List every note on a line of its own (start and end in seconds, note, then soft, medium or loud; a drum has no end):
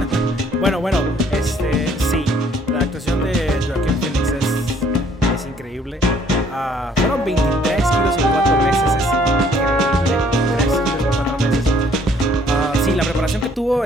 0.00 0.17 C#3 medium
0.11 0.35 A#2 medium
0.11 0.28 C#4 medium
0.11 0.28 D#4 medium
0.11 0.28 G#4 medium
0.11 0.28 C5 medium
0.11 snare medium
0.11 closed hi-hat soft
0.11 shekere medium
0.27 shekere soft
0.38 0.57 C3 medium
0.38 closed hi-hat medium
0.38 shekere medium
0.52 0.68 G#4 soft
0.52 0.68 C5 medium
0.52 muted clean electric guitar stroke soft
0.52 high conga medium
0.65 0.84 C#3 medium
0.65 kick medium
0.65 closed hi-hat soft
0.65 high conga medium
0.65 low conga medium
0.65 shekere soft
0.80 muted fingered electric bass stroke soft
0.92 1.15 A#1 loud
0.92 1.02 F3 medium
0.92 1.09 C#4 medium
0.92 1.09 D#4 medium
0.92 1.09 G#4 medium
0.92 1.09 C5 medium
0.92 kick medium
0.92 closed hi-hat medium
0.92 shekere medium
1.07 1.24 D#3 medium
1.19 1.31 G#1 medium
1.19 snare medium
1.19 closed hi-hat soft
1.19 high conga medium
1.19 shekere medium
1.32 1.56 C#2 medium
1.32 1.51 G3 medium
1.32 1.49 D#4 soft
1.32 1.49 G#4 medium
1.32 1.49 C5 medium
1.32 kick medium
1.32 snare medium
1.32 shekere soft
1.45 closed hi-hat medium
1.45 shekere medium
1.60 1.83 A#1 medium
1.60 1.68 F3 medium
1.60 1.76 D#4 soft
1.60 1.76 G#4 soft
1.60 1.76 C5 medium
1.60 closed hi-hat soft
1.73 1.82 C#3 medium
1.73 kick medium
1.73 open hi-hat medium
1.73 high conga medium
1.73 low conga medium
1.73 shekere soft
1.86 2.05 D#3 medium
1.86 snare medium
1.86 closed hi-hat soft
1.86 shekere medium
2.00 2.12 C#2 medium
2.00 2.16 C#4 medium
2.00 2.16 D#4 medium
2.00 2.17 G#4 medium
2.00 2.17 C5 medium
2.00 kick medium
2.00 closed hi-hat medium
2.00 shekere medium
2.14 2.32 C#3 medium
2.14 kick medium
2.26 2.50 A#2 medium
2.26 2.43 C#4 medium
2.26 2.43 D#4 medium
2.26 2.44 G#4 medium
2.26 2.44 C5 medium
2.26 snare medium
2.26 closed hi-hat soft
2.26 shekere medium
2.40 closed hi-hat soft
2.40 shekere soft
2.54 2.72 C3 medium
2.54 closed hi-hat medium
2.54 shekere medium
2.67 2.84 D#4 soft
2.67 2.84 G#4 soft
2.67 2.83 C5 medium
2.67 high conga medium
2.80 2.98 C#3 medium
2.80 kick medium
2.80 snare soft
2.80 closed hi-hat medium
2.80 high conga medium
2.80 low conga medium
2.80 shekere soft
2.95 muted fingered electric bass stroke soft
2.95 closed hi-hat soft
3.07 3.31 A#1 loud
3.07 3.24 C#4 medium
3.07 3.24 D#4 medium
3.07 3.24 G#4 medium
3.07 3.24 C5 medium
3.07 muted clean electric guitar stroke medium
3.07 kick medium
3.07 closed hi-hat medium
3.07 shekere medium
3.22 3.39 D#3 medium
3.34 3.46 G#1 medium
3.34 snare medium
3.34 closed hi-hat medium
3.34 high conga medium
3.34 shekere medium
3.48 3.71 C#2 medium
3.48 3.66 G3 medium
3.48 3.64 D#4 soft
3.48 3.64 G#4 medium
3.48 3.64 C5 medium
3.48 kick medium
3.48 snare medium
3.48 closed hi-hat soft
3.48 shekere soft
3.61 closed hi-hat medium
3.61 shekere medium
3.75 3.98 A#1 medium
3.75 3.84 F3 medium
3.75 3.91 D#4 soft
3.75 3.91 G#4 soft
3.75 3.91 C5 medium
3.75 closed hi-hat soft
3.88 3.98 C#3 medium
3.88 kick medium
3.88 open hi-hat medium
3.88 high conga medium
3.88 low conga medium
3.88 shekere soft
4.02 4.20 D#3 medium
4.02 snare medium
4.02 shekere medium
4.14 4.26 C#2 medium
4.14 4.31 C#4 medium
4.14 4.31 D#4 medium
4.14 4.31 G#4 medium
4.14 4.31 C5 medium
4.14 kick medium
4.14 closed hi-hat medium
4.14 shekere medium
4.28 4.46 C#3 medium
4.28 kick medium
4.41 4.65 A#2 medium
4.41 4.58 C#4 medium
4.41 4.58 D#4 medium
4.41 4.58 G#4 medium
4.41 4.58 C5 medium
4.41 snare medium
4.41 closed hi-hat soft
4.41 shekere medium
4.56 shekere soft
4.68 4.87 C3 medium
4.68 closed hi-hat medium
4.68 shekere medium
4.82 4.98 D#4 medium
4.82 4.98 G#4 soft
4.82 4.98 C5 medium
4.82 high conga medium
4.95 5.13 C#3 medium
4.95 kick medium
4.95 closed hi-hat soft
4.95 high conga medium
4.95 low conga medium
4.95 shekere soft
5.09 muted fingered electric bass stroke soft
5.22 5.32 A#1 medium
5.22 5.31 A#2 loud
5.22 5.31 C#3 medium
5.22 5.31 F3 medium
5.22 5.31 F4 medium
5.22 5.31 G#4 medium
5.22 5.31 A#4 medium
5.22 kick medium
5.22 snare medium
5.22 low conga medium
5.22 shekere loud
6.02 6.13 A#1 medium
6.02 6.12 A#2 medium
6.02 6.12 C#3 medium
6.02 6.12 F3 medium
6.02 6.12 F4 medium
6.02 6.12 G#4 medium
6.02 6.12 A#4 medium
6.02 kick medium
6.02 snare medium
6.02 low conga medium
6.02 shekere loud
6.29 6.40 A#1 medium
6.29 6.39 A#2 medium
6.29 6.39 C#3 medium
6.29 6.39 F3 medium
6.29 6.39 F4 medium
6.29 6.39 G#4 medium
6.29 6.39 A#4 medium
6.29 kick medium
6.29 snare medium
6.29 low conga medium
6.29 shekere medium
6.97 7.07 A#1 medium
6.97 7.05 A#2 medium
6.97 7.06 C#3 loud
6.97 7.06 F3 medium
6.97 7.06 F4 medium
6.97 7.06 G#4 medium
6.97 7.06 A#4 medium
6.97 kick medium
6.97 snare medium
6.97 low conga loud
6.97 shekere medium
7.11 7.23 C#3 medium
7.11 7.24 C#4 medium
7.11 7.24 C#5 medium
7.26 7.75 D#3 medium
7.26 7.81 D#4 medium
7.26 7.82 D#5 medium
7.37 7.61 A#1 loud
7.37 7.56 D#3 loud
7.37 7.54 C#4 medium
7.37 7.54 D#4 medium
7.37 7.54 G#4 medium
7.37 7.54 C5 medium
7.37 kick medium
7.37 closed hi-hat medium
7.37 shekere medium
7.51 closed hi-hat soft
7.51 shekere soft
7.64 7.83 D#3 medium
7.64 snare medium
7.64 closed hi-hat medium
7.64 shekere medium
7.78 8.01 A#1 medium
7.78 8.19 F3 medium
7.78 8.19 F4 loud
7.78 8.19 F5 loud
7.78 kick medium
7.78 snare medium
7.78 shekere soft
7.91 8.07 C#4 medium
7.91 8.08 D#4 medium
7.91 8.08 G#4 medium
7.91 8.08 C5 medium
7.91 closed hi-hat medium
7.91 shekere loud
8.05 kick medium
8.05 shekere soft
8.18 8.30 A#1 medium
8.18 8.36 D#3 medium
8.18 8.95 G3 loud
8.18 8.34 C#4 medium
8.18 8.35 D#4 medium
8.18 9.02 G4 loud
8.18 8.35 G#4 medium
8.18 8.35 C5 medium
8.18 9.02 G5 loud
8.18 open hi-hat medium
8.18 shekere medium
8.33 shekere soft
8.45 8.80 A#1 loud
8.45 8.55 C#3 medium
8.45 8.61 C#4 medium
8.45 8.61 D#4 medium
8.45 8.62 G#4 medium
8.45 8.62 C5 medium
8.45 closed hi-hat medium
8.45 shekere loud
8.60 8.77 F3 medium
8.60 snare soft
8.60 shekere soft
8.72 snare medium
8.72 closed hi-hat medium
8.72 shekere medium
8.85 9.09 A#1 loud
8.85 9.04 D#3 medium
8.85 9.02 D#4 soft
8.85 9.02 G#4 soft
8.85 9.01 C5 medium
8.85 closed hi-hat soft
8.85 shekere soft
8.99 9.53 F3 medium
8.99 9.55 F4 loud
8.99 9.57 F5 medium
8.99 closed hi-hat medium
8.99 shekere medium
9.13 9.31 C3 medium
9.13 shekere soft
9.25 9.38 A#1 medium
9.25 9.42 C#4 medium
9.25 9.42 D#4 medium
9.25 9.42 G#4 medium
9.25 9.42 C5 medium
9.25 closed hi-hat soft
9.25 shekere medium
9.39 9.48 C#3 medium
9.39 kick medium
9.39 snare medium
9.39 closed hi-hat soft
9.39 shekere soft
9.52 9.76 G#1 loud
9.52 10.06 C#3 medium
9.52 9.71 D#3 loud
9.52 9.69 C#4 medium
9.52 10.07 C#4 loud
9.52 9.69 D#4 medium
9.52 9.69 G#4 medium
9.52 9.69 C5 medium
9.52 10.07 C#5 medium
9.52 kick loud
9.52 closed hi-hat medium
9.52 shekere medium
9.67 shekere soft
9.79 9.97 D#3 medium
9.79 snare medium
9.79 closed hi-hat medium
9.79 shekere medium
9.93 10.16 F2 medium
9.93 kick medium
9.93 snare medium
9.93 closed hi-hat soft
9.93 shekere soft
10.06 10.44 A#2 medium
10.06 10.24 C3 medium
10.06 10.45 A#3 medium
10.06 10.22 D#4 medium
10.06 10.23 G#4 medium
10.06 10.45 A#4 medium
10.06 10.23 C5 medium
10.06 muted clean electric guitar stroke medium
10.06 closed hi-hat medium
10.06 shekere loud
10.20 kick medium
10.20 shekere soft
10.33 10.56 A#2 medium
10.33 10.51 D#3 medium
10.33 10.49 C#4 medium
10.33 10.49 D#4 medium
10.33 10.50 G#4 medium
10.33 10.50 C5 medium
10.33 open hi-hat medium
10.33 shekere medium
10.46 10.59 A#2 medium
10.46 10.63 A#3 medium
10.46 10.64 A#4 medium
10.46 snare soft
10.46 shekere soft
10.59 10.72 A#1 medium
10.59 10.69 C#3 medium
10.59 11.00 C#3 medium
10.59 10.76 C#4 medium
10.59 11.01 C#4 loud
10.59 10.76 D#4 medium
10.59 10.76 G#4 medium
10.59 10.76 C5 medium
10.59 11.02 C#5 medium
10.59 closed hi-hat medium
10.59 shekere loud
10.73 10.91 F3 medium
10.73 snare soft
10.73 closed hi-hat soft
10.73 shekere soft
10.86 muted fingered electric bass stroke soft
10.86 snare medium
10.86 closed hi-hat soft
10.86 shekere medium
10.99 11.23 A#1 loud
10.99 11.38 C#3 medium
10.99 11.18 D#3 medium
10.99 11.38 C#4 medium
10.99 11.16 D#4 soft
10.99 11.16 G#4 medium
10.99 11.16 C5 medium
10.99 11.39 C#5 medium
10.99 shekere soft
11.12 closed hi-hat medium
11.12 shekere loud
11.26 11.45 C3 medium
11.26 shekere soft
11.39 11.63 A#2 loud
11.39 11.56 C#4 medium
11.39 11.57 D#4 medium
11.39 11.57 G#4 medium
11.39 11.57 C5 medium
11.39 closed hi-hat medium
11.39 shekere medium
11.52 11.62 C#3 medium
11.52 kick medium
11.52 snare medium
11.52 closed hi-hat soft
11.52 shekere soft
11.65 11.90 A#1 loud
11.65 11.85 D#3 medium
11.65 11.83 C#4 medium
11.65 11.83 D#4 medium
11.65 11.84 G#4 medium
11.65 11.84 C5 medium
11.65 kick medium
11.65 closed hi-hat medium
11.65 shekere medium
11.79 closed hi-hat soft
11.79 shekere soft
11.92 12.12 D#3 medium
11.92 snare medium
11.92 closed hi-hat medium
11.92 shekere medium
12.07 12.30 A#1 medium
12.07 kick medium
12.07 snare medium
12.07 shekere soft
12.20 12.38 C3 medium
12.20 12.37 C#4 medium
12.20 12.37 D#4 medium
12.20 12.37 G#4 medium
12.20 12.37 C5 medium
12.20 closed hi-hat medium
12.20 shekere loud
12.34 kick medium
12.34 shekere soft
12.47 12.59 A#1 loud
12.47 12.63 C#4 medium
12.47 12.64 D#4 medium
12.47 12.64 G#4 medium
12.47 12.64 C5 medium
12.47 open hi-hat medium
12.47 shekere medium
12.61 snare soft
12.61 shekere soft
12.74 13.09 A#1 loud
12.74 12.91 C#4 medium
12.74 12.91 D#4 medium
12.74 12.91 G#4 medium
12.74 12.91 C5 medium
12.74 muted clean electric guitar stroke medium
12.74 closed hi-hat medium
12.74 shekere loud
12.88 13.06 F3 medium
12.88 snare soft
12.88 shekere soft
13.01 snare medium
13.01 closed hi-hat soft
13.01 shekere medium
13.14 13.38 A#1 loud
13.14 13.33 D#3 medium
13.14 13.31 D#4 soft
13.14 13.31 C5 medium
13.14 closed hi-hat soft
13.14 shekere soft
13.28 closed hi-hat medium
13.28 shekere loud
13.42 13.54 C3 medium
13.42 shekere soft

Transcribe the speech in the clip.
Bueno, bueno, este, sí, la actuación de Joaquín Phoenix es, es increíble. Ah, fueron 23 kilos en 4 meses, es increíble, 23 kilos en 4 meses. Ah, sí, la preparación que tuvo